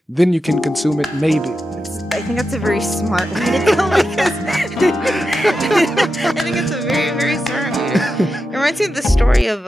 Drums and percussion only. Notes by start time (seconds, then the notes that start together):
0.51 high conga, shaker
0.65 shaker
0.78 shaker
0.91 high conga, shaker
1.04 finger snap, shaker
1.19 shaker
1.31 high conga, shaker
1.46 shaker
1.58 shaker
1.71 high conga, shaker
1.85 shaker
1.99 shaker
2.11 finger snap, shaker
2.26 high conga, shaker
2.38 low conga, shaker
2.53 shaker
2.65 high conga, shaker
2.79 shaker
2.92 shaker
3.05 high conga, shaker
3.18 finger snap, shaker
3.33 shaker
3.45 high conga, shaker
3.60 shaker
3.73 shaker
3.86 high conga, shaker
3.99 shaker
4.13 shaker
4.26 finger snap, shaker
4.40 high conga, shaker
4.52 low conga, shaker
4.67 shaker
4.80 high conga, shaker
4.94 shaker
5.07 shaker
5.20 high conga, shaker
5.33 finger snap, shaker
5.47 shaker
5.60 high conga, shaker
5.74 shaker
5.87 shaker
6.01 high conga, shaker
6.14 shaker
6.27 shaker
6.40 finger snap, shaker
6.53 high conga, shaker
6.66 low conga, shaker
6.81 shaker
6.93 high conga, shaker
7.08 shaker
7.20 shaker
7.34 high conga, shaker
7.46 finger snap, shaker
7.61 shaker
7.74 high conga, shaker
7.88 shaker
9.08 kick, shaker
9.35 shaker